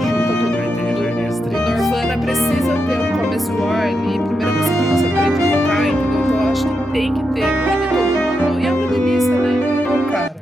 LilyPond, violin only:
\new Staff \with { instrumentName = "Violin" } { \time 3/4 \key ees \major \tempo 4 = 123 ees''4 d''4. r8 | ees''8 g''8 f''8 ees''8 d''16 c''16 d''16 ees''16 | ees''8 c''8 bes'4. r8 | \key c \minor ees''8 f''4 g''8 f''16 d''16 ees''16 d''16 |
c''2 r4 | ees''8 g''8 f''8 ees''8 d''8 c''8 | b'4. d''8 c''8 d''8 | }